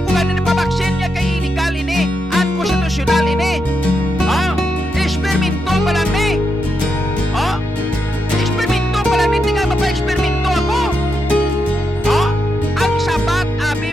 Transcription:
0.08 F#1 F#3 C#4 F#4 A#4
0.45 F#3 C#4 F#4 A#4
0.66 F1
0.83 F#3 C#4 F#4 A#4
1.20 C#2 F#3 C#4 F#4 A#4
1.40 C#4 F#4 A#4
1.77 C#4 F#4 A#4
1.94 F#3 C#4 F#4 A#4
2.32 F#3 C#4 F4 A#4
2.64 G#4
2.69 C#2 F#3 C#4 F#4 A#4
3.06 D#2 C#3 D#3 F#3 C#4 D#4 F#4 A#4
3.65 C#2 C#4 D#4 A#4
3.83 D#3 F#3 C#4 D#4 A#4
4.19 D#2 F#3 C#4 D#4 F#4 A#4
4.58 F#4
4.76 C#4 D#4 A#4
4.93 D#2 F#3 C#4 D#4 A#4
5.13 C#4 D#4 A#4
5.30 D#3 F#3 C#4 D#4 A#4
5.51 C#4 D#4 A#4
5.68 F#1 F#3 C#4 D#4 G#4 A#4
6.05 G#1 G#2 B2 D#3 G#3 B3 D#4 G#4 A#4
6.63 F#1 G#3 B3 D#4 A#4
6.79 G#2 D#3 G#3 B3 D#4 A#4
7.16 G#1 G#3 B3 D#4 A#4
7.76 G#3 B3 D#4 A#4
7.92 G#1 G#3 B3 D#4 A#4
8.13 G#3 B3 D#4 A#4
8.29 G#2 D#3 G#3 B3 D#4 F4 A#4
8.50 G#3 B3 D#4 A#4
8.66 B1 G#3 B3 D#4 F#4 A#4
9.04 C#2 C#3 D#3 G#3 D#4 F4 G#4 A#4 F5
9.44 G#4
9.63 B1 D#4 F4 G#4
9.78 C#3 G#3 D#4 F4 G#4
10.16 C#2 G#3 D#4 F#4 G#4
10.56 F4
10.74 D#4 F4 G#4
10.91 C#2 G#3 D#4 F4 G#4
11.12 D#4 F4 G#4
11.30 C#3 G#3 D#4 F4 G#4
11.49 D#4 F4 G#4
11.66 F#1 G#3 D#4 F4 G#4
12.03 G#1 G#2 B2 D#3 G#3 B3 D#4 G#4 A#4
12.62 F#1 G#3 B3 D#4 A#4
12.79 G#2 D#3 G#3 B3 D#4 A#4
13.16 G#1 G#3 B3 D#4 A#4
13.75 G#3 B3 D#4 A#4

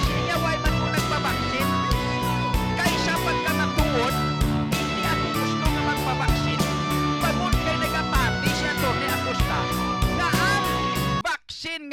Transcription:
0.03 B1 B2 F#3 B3 D5, kick, closed hi-hat
0.34 B1 B2 F#3, closed hi-hat
0.65 B1 B2 F#3 E5, kick, closed hi-hat
0.97 B1 B2 F#3 B3, snare, closed hi-hat
1.28 F#1 F#4, closed hi-hat
1.59 F#2 B2 F#3 B3 C#5, closed hi-hat
1.91 B1 B2 F#3 B3 B4, kick, closed hi-hat
2.22 B1 B2 F#3, closed hi-hat
2.54 B1 B2 F#3 A4, kick, closed hi-hat
2.85 B1 B2 F#3 B3 B4, snare, closed hi-hat
3.15 B1 F#4, closed hi-hat
3.47 F#2 B2 F#3 B3 D5, closed hi-hat
3.78 D2 D3 A3 D4 E5, kick, closed hi-hat
4.10 D2 D3 F#3 A3, closed hi-hat
4.41 D2 D3 F#3 A3, kick, closed hi-hat
4.72 D2 D3 A3 D4 E5, snare, closed hi-hat
5.03 A1 F#4, closed hi-hat
5.34 A2 D3 A3 D5, closed hi-hat
5.65 D2 D3 A3 D4 A4, kick, closed hi-hat
5.97 D2 D3 F#3 A3, closed hi-hat
6.28 D2 D3 F#3 A3 E5, kick, closed hi-hat
6.59 D2 D3 A3 D4 D5, snare, closed hi-hat
6.90 D2 F#4, closed hi-hat
7.21 C#2 D3 A3 D5, closed hi-hat
7.53 B1 B2 F#3 B3 E5, kick, closed hi-hat
7.83 B1 B2 F#3, closed hi-hat
8.15 B1 B2 F#3 F#5, kick, closed hi-hat
8.45 B1 B2 F#3 B3, snare, closed hi-hat
8.77 F#1 F#4, closed hi-hat
8.84 E5
9.08 F#2 B2 F#3 B3 E5, closed hi-hat
9.39 B1 B2 F#3 B3 D5, kick, closed hi-hat
9.71 B1 B2 F#3, closed hi-hat
10.02 B1 B2 F#3 D5, kick, closed hi-hat
10.33 B1 B2 F#3 B3 C#5, snare, closed hi-hat
10.64 B1 F#4, closed hi-hat
10.95 C#2 B2 F#3 B3 C#5, closed hi-hat

